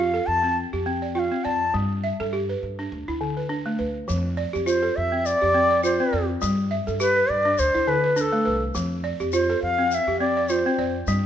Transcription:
Already playing: upright bass F2, balafon F4 G4 D5, bansuri F5
0.14 balafon A4
0.26 upright bass F2, bansuri A5
0.43 balafon C4
0.73 upright bass F2, balafon G4
0.86 balafon C4
1.02 balafon D5
1.15 balafon F4, bansuri G5
1.19 bansuri F5
1.31 balafon C4
1.44 upright bass F2, balafon D5, bansuri A5
1.74 upright bass G2, balafon G3
2.04 balafon E5
2.20 upright bass G2, balafon A4
2.33 balafon G4
2.49 balafon B4
2.63 upright bass G2
2.79 balafon D4
2.92 upright bass D2
3.08 upright bass D2, balafon E4
3.21 balafon D3
3.37 balafon B4
3.49 balafon D4
3.66 balafon A3
3.79 upright bass D2, balafon B4
4.08 upright bass F2, balafon F3, shaker
4.37 balafon D5
4.53 upright bass F2, balafon G4, shaker
4.66 balafon F4, bansuri C5, shaker
4.82 balafon A4
4.96 upright bass F2, bansuri E5
5.12 balafon C4
5.26 bansuri D5, shaker
5.42 upright bass F2, balafon G4
5.54 balafon C4
5.71 balafon D5
5.83 balafon F4, bansuri C5, shaker
6.00 balafon C4
6.13 upright bass F2, balafon D5
6.42 upright bass G2, balafon G3, shaker
6.71 balafon E5
6.87 upright bass G2, balafon A4, shaker
7.00 balafon G4, bansuri B4, shaker
7.16 balafon B4
7.30 upright bass G2, bansuri D5
7.45 balafon D4
7.58 upright bass D2, bansuri C5, shaker
7.74 upright bass D2, balafon E4
7.87 balafon D3, bansuri B4
8.04 balafon B4
8.16 balafon D4, bansuri B4, shaker
8.21 bansuri A4
8.32 balafon A3
8.45 upright bass C2, balafon B4
8.75 upright bass F2, balafon F3, shaker
9.04 balafon D5
9.20 upright bass F2, balafon G4, shaker
9.33 balafon F4, bansuri C5, shaker
9.50 balafon A4
9.62 upright bass F2, bansuri F5
9.78 balafon C4
9.91 bansuri E5 F5, shaker
10.07 upright bass F2, balafon G4
10.20 balafon C4, bansuri D5
10.37 balafon D5
10.49 balafon F4, bansuri C5, shaker
10.66 balafon C4
10.78 upright bass F2, balafon D5
11.07 upright bass G2, balafon G3, shaker

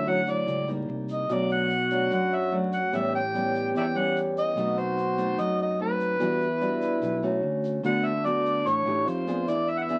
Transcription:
Already playing: fingered electric bass D2, nylon-string guitar D3, harmonica E5
0.06 nylon-string guitar F#3 C#4 E4, harmonica F#5
0.27 nylon-string guitar F#3 E4, harmonica D5, shaker
0.47 fingered electric bass C#2, nylon-string guitar A2, shaker
0.67 nylon-string guitar G3 A#3 D#4, shaker
0.89 fingered electric bass C2
1.09 harmonica D#5, shaker
1.29 fingered electric bass B1, nylon-string guitar B2 F#3 A3 D4, trombone F#4, harmonica D5, shaker
1.50 harmonica F#5, shaker
1.70 shaker
1.90 nylon-string guitar F#3 A3 D4, shaker
2.11 fingered electric bass F#2, nylon-string guitar F#2, harmonica F#5, shaker
2.32 harmonica E5, shaker
2.52 nylon-string guitar F#3 A3 D4
2.72 harmonica F#5, shaker
2.92 fingered electric bass A1, nylon-string guitar A2 G3 B3 C#4, trombone G4, harmonica E5, shaker
3.14 harmonica G5, shaker
3.34 nylon-string guitar G3 B3 C#4, shaker
3.55 shaker
3.75 fingered electric bass E2, nylon-string guitar E3, harmonica D5 E5 G5, shaker
3.95 nylon-string guitar G3 B3 C#4, harmonica F#5, shaker
4.16 shaker
4.37 harmonica D#5, shaker
4.56 fingered electric bass B1, nylon-string guitar B2 A3 C4 D#4, trombone F#4, shaker
4.78 harmonica C5, shaker
4.98 shaker
5.17 nylon-string guitar A3 C4 D#4, shaker
5.38 fingered electric bass F#2, nylon-string guitar F#3, harmonica D#5, shaker
5.59 harmonica D#5, shaker
5.79 nylon-string guitar A3 C4 D#4, harmonica B4
6.00 shaker
6.20 fingered electric bass E2, nylon-string guitar E3 G3 D4 F#4, trombone E4, shaker
6.41 shaker
6.61 nylon-string guitar G3 D4 F#4, shaker
6.81 shaker
7.02 fingered electric bass B1, nylon-string guitar B2, shaker
7.22 nylon-string guitar A3 C#4 F#4, shaker
7.43 fingered electric bass D2, trombone C#4
7.64 shaker
7.83 fingered electric bass D2, nylon-string guitar D3 A3 B3 F#4, trombone D4, harmonica F#5, shaker
8.04 harmonica E5, shaker
8.25 nylon-string guitar A3 B3 F#4, harmonica D5, shaker
8.46 shaker
8.65 fingered electric bass A1, nylon-string guitar A2, harmonica C#5, shaker
8.85 fingered electric bass A1, nylon-string guitar A3 D#4 G4, shaker
9.06 fingered electric bass F2, trombone F4, harmonica C5, shaker
9.27 nylon-string guitar B3 D4 G#4, shaker
9.47 fingered electric bass E2, nylon-string guitar E3, trombone E4, harmonica D5, shaker
9.68 harmonica E5, shaker
9.78 harmonica F#5
9.83 harmonica E5
9.89 nylon-string guitar B3 D4 G#4, shaker

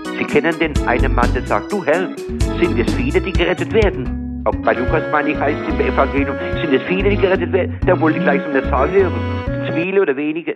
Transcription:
Already playing: tine electric piano D#4
0.05 tonewheel organ F#3 B3 D#4 F#4, closed hi-hat
0.28 tine electric piano B3, snare, closed hi-hat, shaker
0.52 tine electric piano D#4, tonewheel organ G#4, closed hi-hat
0.64 upright bass C#2
0.75 upright bass F#1, tonewheel organ A3 E4 G#4 A4, tine electric piano E4, kick, closed hi-hat, shaker
0.99 upright bass F#1, kick, closed hi-hat
1.23 upright bass F#1, tine electric piano C#4, tonewheel organ B4, snare, closed hi-hat
1.35 upright bass B1
1.46 tine electric piano E4, snare, closed hi-hat, shaker
1.70 closed hi-hat
1.93 tonewheel organ G#3 A3 E4, tine electric piano C#4, closed hi-hat, shaker
2.17 tine electric piano F#4, snare, closed hi-hat
2.29 upright bass D#2
2.40 upright bass F#1, tonewheel organ A3 E4 G#4 A4, tine electric piano E4, kick, closed hi-hat, shaker
2.64 upright bass F#1, closed hi-hat
2.87 upright bass F#1, tine electric piano C#4, snare, closed hi-hat, shaker
3.00 upright bass B1
3.11 tine electric piano E4, closed hi-hat, shaker
3.34 tonewheel organ F#5, kick, high tom, shaker
3.58 tine electric piano C#4, mid tom, shaker
3.71 mid tom
3.82 tine electric piano F#4, kick
3.94 upright bass C2
4.05 upright bass C#2, tine electric piano B3
4.52 upright bass F2, tine electric piano C#4
4.63 tonewheel organ G#3 B3 D#4 F4
4.76 tenor saxophone C#4, tine electric piano F4
4.88 upright bass C#3
5.22 tonewheel organ G#3 B3 D#4 F4, tine electric piano C#4
5.35 upright bass G#1
5.46 tonewheel organ G#3 B3 D#4 F4, tenor saxophone A3, tine electric piano F4
5.70 upright bass C#2, tine electric piano B3, tenor saxophone B3
6.17 upright bass F2, tine electric piano C#4, tenor saxophone C#4
6.40 tonewheel organ G#3 B3 D#4 F4, tine electric piano F4
6.52 upright bass C#3
6.62 tonewheel organ G#3 B3 D#4 F4
6.88 tine electric piano C#4
7.00 upright bass G#1
7.10 tonewheel organ G#3 B3 D#4 F4, tine electric piano F4
7.35 upright bass F#2, tine electric piano B3
7.82 upright bass B2, tine electric piano C#4
7.92 tonewheel organ G#3 A3 C#4 E4
8.05 tenor saxophone C#4, tine electric piano E4
8.17 upright bass F#3
8.52 tonewheel organ G#3 A3 C#4 E4, tine electric piano C#4
8.64 upright bass C#2
8.75 tonewheel organ G#3 A3 C#4 F#4, tenor saxophone A3, tine electric piano F#4
8.99 upright bass F#2, tenor saxophone B3, tine electric piano B3
9.46 upright bass B2, tenor saxophone C#4, tine electric piano C#4
9.70 tonewheel organ G#3 A3 C#4 F#4, tine electric piano E4

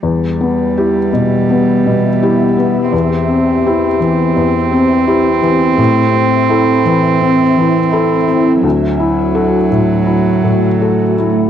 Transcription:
0.02 felt piano E2, cello G3, ambient pad B3 G4 E5
0.41 felt piano B3
0.77 felt piano E4 G4
1.13 felt piano B2
1.50 felt piano B3
1.86 felt piano B2
2.22 felt piano E4 G4
2.57 felt piano B3
2.92 felt piano E2, ambient pad C4, cello C4
3.28 felt piano C4
3.67 felt piano E4 G4
4.00 felt piano E3
4.36 felt piano E2
4.72 felt piano C4
5.07 felt piano E4 G4
5.42 felt piano E3
5.78 felt piano A2, ambient pad E4 E5
6.14 felt piano C4
6.50 felt piano E4 A4
6.85 felt piano E3
7.22 felt piano C4
7.57 felt piano E3
7.92 felt piano E4 A4
8.28 felt piano C4
8.63 felt piano D2, cello F#3, ambient pad A3 F#4
9.00 felt piano E4
9.35 felt piano F#4 A4
9.71 felt piano A2
10.06 felt piano E4
10.44 felt piano A2
10.81 felt piano F#4 A4
11.18 felt piano E4

